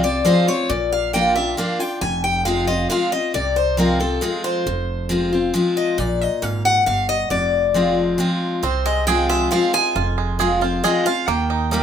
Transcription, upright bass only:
Already playing: C2
0.70 A#1
2.02 F1
3.34 C2
4.66 F1
5.98 A#1
6.42 G#1
6.87 G1
7.31 F1
8.63 C2
9.95 F1
11.28 D#2

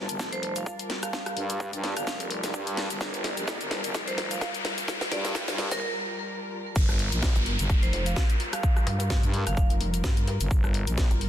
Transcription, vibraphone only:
0.32 C5
0.43 C5
0.56 F5
1.03 F5
1.97 F5
2.07 F5
4.07 C5
4.31 F5
5.12 D5
5.72 A#4
7.83 C5
7.93 C5
8.06 F5
8.53 F5
9.47 F5
9.57 F5

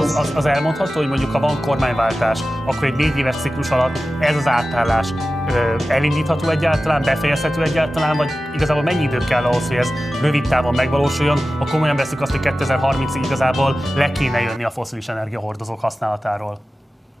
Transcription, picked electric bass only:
Already playing: A1
1.18 A2
1.49 A1
1.79 A1
2.72 A2
3.03 E1
4.88 F#1
5.19 F#1
5.50 F#1
6.42 G1
6.74 A1
8.60 A2
8.90 A1
9.22 A1
10.14 A2
10.45 E1
12.30 F#1
12.61 F#1
12.93 F#1
13.86 F#2
14.16 G2

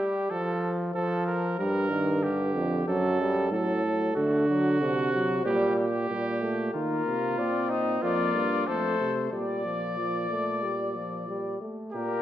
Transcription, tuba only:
1.59 G2
2.55 F2
2.88 F#2
3.52 A2
4.16 D3
4.81 C3
5.45 A#2
6.10 A#2
6.74 D#3
7.06 C3
7.38 A#2
8.02 F2
8.35 G2
8.68 F2
8.99 C3
9.33 A#2
11.94 A#2

